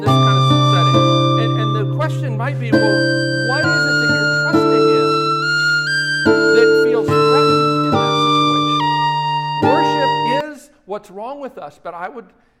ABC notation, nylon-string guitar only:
X:1
M:4/4
L:1/8
Q:1/4=69
K:Dm
V:1 name="Nylon-string guitar"
C, D [DEc]4 [DEc]2 | D, D [DEA]4 [DEA]2 | D, D [DGB]4 [DGB]2 |]